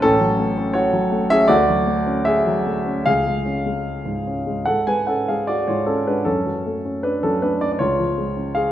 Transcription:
grand piano
0.02 A1 C#4 A4
0.21 F#3
0.39 A3
0.57 C#4
0.73 F#4 C#5
0.93 F#3
1.12 A3
1.30 C#4 G#4 E5
1.48 D2 F#4 D5
1.69 F#3
1.87 A3
2.06 C#4
2.25 G#4 E5
2.46 F#3
2.66 A3
2.86 C#4
3.06 C#2 G#4 F5
3.26 G#3
3.46 C#4
3.66 G#3
4.05 G#2
4.27 C#4
4.46 G#3
4.66 G#2 A4 F#5
4.87 G#3 B4 G#5
5.07 C#4 A4 F#5
5.28 G#3 G#4 F5
5.47 F#4 D5
5.68 G#2 F4 C#5
5.86 C#4 A4
6.07 G#3 D4 B4
6.25 F#2 C#4 A4
6.46 F#3
6.66 A3
6.85 C#4
7.03 D4 B4
7.23 F#3 C#4 A4
7.42 A3 D4 B4
7.61 C#4 D5
7.72 D5
7.79 C#2 F4 C#5
7.99 F3
8.18 G#3
8.37 C#4
8.55 G#4 F5

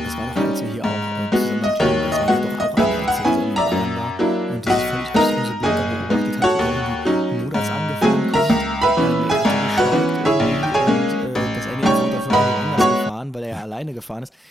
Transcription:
honky-tonk piano
Already playing: D#2
0.36 G3 C#4 D#4
0.84 G#2
1.32 G#3 B3 F#4
1.64 D#5
1.80 D#2 D#3 F#4 C#5
2.12 D#5
2.28 G#3 B3 F#4 F#5
2.60 D#5
2.77 C#2 G#4 B4 E5
3.08 F#5
3.24 B3 C#4 E4 G#5
3.56 D5 E5 A#5
3.71 F#2
4.19 F#3 A#3 D4 E4
4.67 B1 F#4 D#5 F#5
5.14 G#3 B3 D#4 A#4 D#5 A#5
5.63 F#1 G#4 D#5 G#5
6.10 G#3 B3 D#4
6.42 F#4 A4 C#5 F#5
6.59 D#2
7.05 F#3 C#4 D#4
7.54 G#2
8.01 F#3 G#3 A3 C4 G#4 G#5
8.34 A#4 E5 A#5
8.49 C#2
8.82 B4 E5 B5
8.97 E3 B3 C#4
9.30 G#4 E5 G#5
9.45 G#1 G#2
9.78 F#4 B4 F#5
9.92 E3 B3 C#4
10.25 E4 G#4 C#5 E5
10.40 A#1
10.63 G5
10.74 G#4 C#5 G#5
10.87 G#3 A#3 C#4
11.35 A1
11.83 G3 A3 C#4 D#4 C#5 G5 C#6
12.30 G#2 B4 D#5 F#5 B5
12.78 G#3 B3 F#4 C#5 F#5 C#6

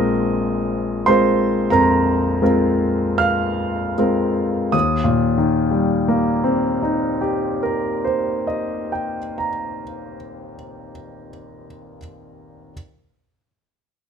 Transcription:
grand piano
Already playing: A#1 G#3 C4 F4 A#4 D#5 D#6
1.06 G#3 C4 F4 A#4 C5 C6
1.70 F2 A#4 A#5
2.42 G#3 C4 F4 A#4
3.18 F5 F6
3.98 G#3 C4 F4 A#4
4.72 D#2 D#6
5.04 A#2
5.38 D#3
5.71 G3
6.08 A#3
6.44 C4
6.82 D#4
7.21 G4
7.63 A#4
8.04 C5
8.47 D#5
8.92 G5
9.38 A#5

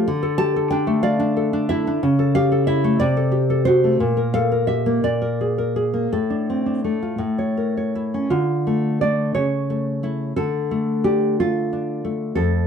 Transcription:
nylon-string guitar
0.08 D3
0.23 A4
0.38 G4 A5
0.56 A4
0.70 D4 G5
0.87 A3
1.03 D5 F5
1.20 D4
1.37 A4
1.53 D4
1.69 E4 E5
1.87 D4
2.03 C#3
2.19 A4
2.35 G4 F5
2.52 A4
2.67 E4 E5
2.84 A3
3.00 C3 D5
3.17 A4
3.32 G4
3.50 A4
3.65 F#4 C5
3.84 A3
4.00 A#2
4.17 A#4
4.34 A4 F5
4.52 A#4
4.67 G4 E5
4.86 A#3
5.04 A#2 D5
5.22 A#4
5.41 G#4
5.58 A#4
5.76 G#4
5.94 A#3
6.12 A2 A4
6.30 D4
6.50 C4
6.66 D4
6.84 A3
7.03 F4
7.18 A2
7.39 C#5
7.57 A#4
7.77 C#5
7.95 E4
8.14 C#4
8.30 D3 F4
8.67 A3
9.01 A3 D4 D5
9.35 C#3 C#5
9.70 A3
10.03 A3 E4
10.36 D3 A4
10.71 A3
11.04 D4 G4
11.40 A3 F4
11.73 D4
12.05 A3
12.35 F2 A4

